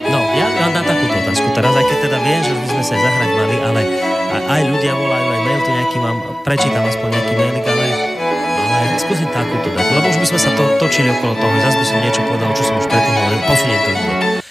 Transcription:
X:1
M:3/4
L:1/16
Q:1/4=113
K:A
V:1 name="Violin"
g2 f2 e2 d2 e2 g2 | b2 a2 g2 f2 g2 b2 | a2 g2 f2 e2 f2 g a | c'4 b6 z2 |
f2 e2 d2 c2 d2 f2 | g8- g2 z2 | f2 e2 d2 c2 e2 g2 | a8- a2 z2 |
[K:C#m] g2 f2 e2 e2 f2 a2 |]
V:2 name="Violin"
E4 B,4 C4 | D8 D4 | C8 C4 | E8- E2 z2 |
c e c e c e c e d f d f | B G B G B G B G B G B G | A c A c A c A c G B G B | E A E A E A E A E A E A |
[K:C#m] E G E G E G E G A F A F |]
V:3 name="Viola"
G2 F2 E2 D2 E2 G2 | B2 A2 G2 F2 G2 B2 | A2 G2 F2 E2 F2 G A | c4 B6 z2 |
E A E A E A E A A F A F | E D E D E D E D E D E D | E C E C E C E C E D E D | A, C A, C A, C A, C A, C A, C |
[K:C#m] G, C G, C G, C G, C A, C A, C |]
V:4 name="Cello" clef=bass
G,,8 A,,4 | D,,8 E,,4 | F,,12 | E,,8- E,,2 z2 |
A,,4 A,,4 D,,4 | E,,4 E,,4 E,,4 | A,,4 A,,4 B,,4 | C,4 C,4 C,4 |
[K:C#m] C,4 C,4 F,,4 |]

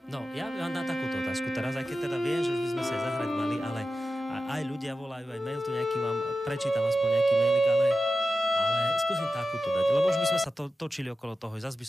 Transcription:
X:1
M:3/4
L:1/8
Q:1/4=70
K:C
V:1 name="Viola"
C4 F2 | [C,E] D C3 z | [K:A] A3 c3 | e3 d c e |]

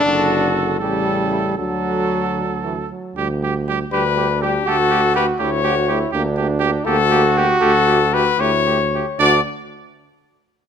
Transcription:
X:1
M:6/8
L:1/16
Q:3/8=78
K:D
V:1 name="Trumpet"
F6 G2 A2 E2 | F8- F z3 | z6 B4 G2 | A4 B2 c6 |
z6 A4 G2 | A4 B2 c6 | d2 z8 z2 |]
V:2 name="Trumpet"
A6 A6 | A8- A2 z2 | G2 G2 G2 G2 G2 G2 | G2 G2 G2 G2 G2 G2 |
G2 G2 G2 G2 G2 G2 | G2 G2 G2 G2 G2 G2 | d2 z8 z2 |]
V:3 name="Trombone"
D,6 C,6 | D,6 D,2 E,2 F,2 | z6 D6 | F6 E2 F2 E2 |
D6 F6- | F6 E3 z3 | D2 z8 z2 |]
V:4 name="French horn"
D4 z2 G,6 | F,8- F,2 z2 | G,2 G,2 G,2 G,2 G,2 G,2 | A,2 A,2 A,2 A,2 A,2 A,2 |
_B,2 B,2 B,2 B,2 B,2 B,2 | A,2 A,2 A,2 A,2 A,2 A,2 | F2 z8 z2 |]
V:5 name="Bass trombone" clef=bass
F,,,6 A,,,6 | D,,8- D,,2 z2 | D,,6 D,,6 | D,,6 D,,6 |
D,,6 D,,6 | D,,6 D,,6 | D,,2 z8 z2 |]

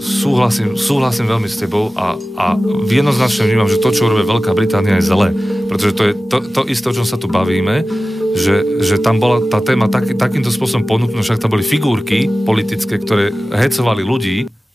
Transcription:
X:1
M:4/4
L:1/16
Q:"Swing 16ths" 1/4=100
K:none
V:1 name="Kalimba"
_B, _B2 B, B2 B, B2 z B,2 z G2 z | A, A2 z A,2 A A, A D A A,2 A A,2 | _B, _B2 B, B2 B, B2 z B,2 z G2 z | A, A2 z A,2 A D A D A A,2 A A,2 |
_B,2 _B2 B,2 G B,2 B2 B, G2 B,2 | _B _B,2 B2 B, G2 B,2 G B,2 G2 B, |]
V:2 name="Kalimba" clef=bass
G,16 | G,16 | G,16 | D,16 |
G,16 | G,16 |]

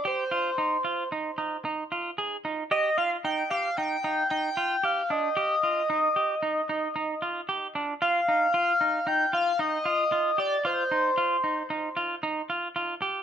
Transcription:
X:1
M:5/4
L:1/8
Q:1/4=113
K:Eb
V:1 name="Analog synth lead"
c4 z6 | e f g f g2 g2 f e- | e6- e z3 | f4 g f e3 d |
c4 z6 |]
V:2 name="Clean electric guitar"
G F E F E E E F A E | G F E G E E E F G D | G F E G E E E F G D | F E F E E F E F F G |
F E F E E F E F F G |]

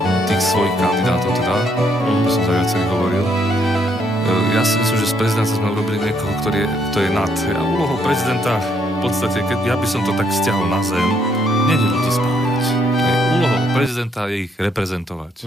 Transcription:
X:1
M:4/4
L:1/16
Q:1/4=122
K:D
V:1 name="Violin"
f2 g a b2 a g f b a g f e d2 | c2 d e f2 e d c d e2 f g e f | e12- e2 z2 | f d e2 f g f2 g e f g a2 b2 |
a g f2 e d c2 d8 | b g a2 b c' b2 =c' a b c' d'2 e'2 | d' c' b2 a g f2 g4 e f g2 |]
V:2 name="Violin section"
d2 A2 d2 A2 B2 F2 B2 F2 | A4 A4 B8 | A8 A6 z2 | A16- |
A16 | G8 F8 | G16 |]
V:3 name="Violin section"
F2 A2 F2 A2 F2 B2 F2 B2 | F4 F4 E8 | E8 E6 z2 | F8 G8 |
F16 | D16- | D16 |]
V:4 name="Harpsichord"
z2 [A,Fd]4 [A,Fd]2 z2 [B,Fd]4 [B,Fd]2 | z2 [CFA]4 [CFA]2 z2 [B,EB]4 [B,EB]2 | z2 [DEA]4 [DEA]2 z2 [CEA]4 [CEA]2 | [DFA]8 [CGA]8 |
[DFA]16 | [DG]8 [=CDF]8 | [B,DG]16 |]
V:5 name="Harpsichord" clef=bass
F,,2 F,,2 F,,2 F,,2 B,,2 B,,2 B,,2 B,,2 | A,,8 G,,8 | A,,12- A,,2 z2 | D,,8 E,,8 |
F,,16 | G,,8 A,,8 | B,,16 |]
V:6 name="Viola section"
A,2 D2 A,2 D2 B,2 D2 B,2 D2 | C4 C4 B,8 | D8 C6 z2 | D8 C8 |
D16- | D8 =C8 | B,16 |]
V:7 name="Cello section" clef=bass
F,,2 F,,2 F,,2 F,,2 B,,2 B,,2 B,,2 B,,2 | A,,8 G,,8 | A,,12- A,,2 z2 | D,,8 E,,8 |
F,,16 | G,,8 A,,8 | B,,16 |]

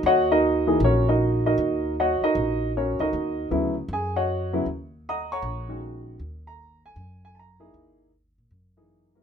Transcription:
X:1
M:4/4
L:1/8
Q:"Swing" 1/4=156
K:Ebphr
V:1 name="Grand piano"
[Gdeg] [EGBe]3 [DGBd] [EGBe]2 [EGBe]- | [EGBe]2 [Gdeg] [EGBe]3 [DGBd] [EGBe]- | [EGBe]2 z2 [Aa] [Gdeg]3 | z2 [egbe'] [dgbd']3 z2 |
z b2 a2 a [=ab]2 | z8 |]
V:2 name="Grand piano"
z3 [F,B,EA] z4 | z8 | z2 [D,G,CF] z4 [D,G,CF] | z4 z [E,A,DG]3 |
z6 z [B,EFA]- | [B,EFA]2 z3 [F,B,EA]2 [G,CFB] |]
V:3 name="Upright bass" clef=bass
E,,4 B,,,4 | E,,3 z B,,,3 D,, | E,,2 =D,,2 G,,4 | E,,4 B,,,4 |
E,,4 G,,4 | E,,3 B,, G,,4 |]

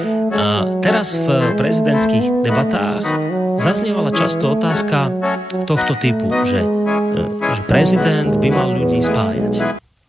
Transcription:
X:1
M:2/4
L:1/16
Q:1/4=110
K:Bmix
V:1 name="Accordion" clef=bass
z2 [F,A,C]2 z2 [F,A,C]2 | z2 [E,A,=C]2 z2 [E,A,C]2 | z2 [D,F,B,]2 z2 [D,F,B,]2 | z2 [E,G,C]2 z2 [E,G,C]2 |
z2 [F,A,C]2 z2 [F,A,C]2 | z2 [F,B,D]2 z2 [F,B,D]2 | z2 [E,G,C]2 z2 [E,G,C]2 | z2 [E,F,B,]2 z2 [E,F,B,]2 |
z2 [E,G,B,]2 z2 [E,G,B,]2 |]
V:2 name="Euphonium" clef=bass
A,2 G,2 F,3 z | E,3 G, A,4 | B,2 A,2 G,2 D,2 | F,2 G,2 G,2 E,2 |
A,2 G,2 F,3 z | F,2 z2 A,2 B,2 | G,6 z2 | F,2 G,2 G,2 F,2 |
B,2 A,2 G,3 z |]
V:3 name="Tuba" clef=bass
z8 | z8 | z8 | z8 |
z8 | z8 | z8 | B,,,4 D,,4 |
E,,4 B,,,4 |]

